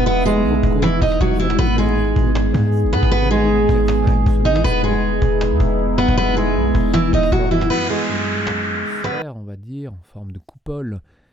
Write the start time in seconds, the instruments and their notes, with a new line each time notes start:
Already playing: 808-style bass E1, ambient pad G#3 B3 D#4 E4
0.06 steel-string acoustic guitar B3 B4
0.25 steel-string acoustic guitar G#3 G#4
0.44 808-style bass B1
0.63 808-style bass E1, cajon bass
0.82 steel-string acoustic guitar E3 E4, cajon slap
1.02 808-style bass E1, steel-string acoustic guitar D#4 D#5, cajon bass
1.08 cajon slap
1.12 cajon slap
1.14 cajon slap
1.21 808-style bass E1, steel-string acoustic guitar F#3 F#4, cajon bass
1.40 steel-string acoustic guitar E3 E4
1.50 cajon slap
1.59 808-style bass G#1, ambient pad G#3 G#4, steel-string acoustic guitar B3 B4, cajon bass
1.78 steel-string acoustic guitar G#3 G#4
1.91 cajon slap
1.97 cajon slap
2.04 cajon slap
2.10 cajon slap
2.16 808-style bass G#1, cajon bass
2.35 cajon slap
2.54 808-style bass G#2, cajon bass
2.74 cajon slap
2.84 808-style bass F#1
2.93 808-style bass G#2, steel-string acoustic guitar B3 B4, cajon slap
3.03 808-style bass G#1, cajon bass
3.11 steel-string acoustic guitar B3 B4
3.31 steel-string acoustic guitar G#3 G#4
3.69 808-style bass G#1, cajon bass
3.88 cajon slap
4.07 808-style bass G#1, cajon bass
4.20 cajon slap
4.26 808-style bass G#1, cajon bass
4.45 steel-string acoustic guitar D#4 D#5
4.56 cajon slap
4.64 808-style bass E1, ambient pad G#3 B3 D#4 E4, steel-string acoustic guitar B3 B4, cajon bass
4.84 steel-string acoustic guitar G#3 G#4
4.90 cajon slap
4.96 cajon slap
5.03 cajon slap
5.09 cajon slap
5.15 cajon slap
5.22 808-style bass E1, cajon bass
5.41 cajon slap
5.51 808-style bass E2
5.60 808-style bass E1, cajon bass
5.79 cajon slap
5.98 steel-string acoustic guitar B3 B4, cajon slap
6.08 808-style bass E1, cajon bass
6.17 steel-string acoustic guitar B3 B4
6.37 steel-string acoustic guitar G#3 G#4
6.56 808-style bass B1
6.75 808-style bass E1, cajon bass
6.93 steel-string acoustic guitar E3 E4, cajon slap
7.13 808-style bass E1, steel-string acoustic guitar D#4 D#5, cajon bass
7.19 cajon slap
7.23 cajon slap
7.26 cajon slap
7.32 808-style bass E1, steel-string acoustic guitar F#3 F#4, cajon bass
7.51 steel-string acoustic guitar E3 E4
7.61 cajon slap
7.70 steel-string acoustic guitar B3 B4, downlifter
7.89 steel-string acoustic guitar G#3 G#4, cajon slap
7.96 cajon slap
8.02 cajon slap
8.08 cajon slap
8.15 cajon slap
8.21 cajon slap
8.28 cajon slap
8.47 cajon slap
8.66 cajon slap
8.85 cajon slap
9.04 steel-string acoustic guitar B3 B4, cajon slap